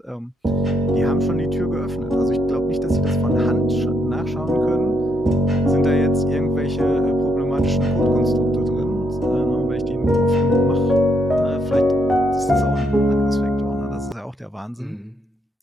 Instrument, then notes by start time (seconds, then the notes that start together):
grand piano
0.44 F#1
0.88 A#3 C#4 F#4
2.10 A#3 C#4 F#4
2.90 F#1
3.29 B3 D#4 F#4
4.48 B3 D#4 F#4
5.25 F#1
5.65 A#3 C#4 F#4
6.78 A#3 C#4 F#4
7.58 F#1
7.98 B3 D#4 F#4
9.22 B3 D#4 F#4
10.03 F#1 A#4
10.49 A#3 C#4 F#4 B4
10.90 C#5
11.30 D#5
11.71 A#3 C#4 F#4 C#5
12.10 F#5
12.48 C#2 F5
12.93 G#3 C#4 G#4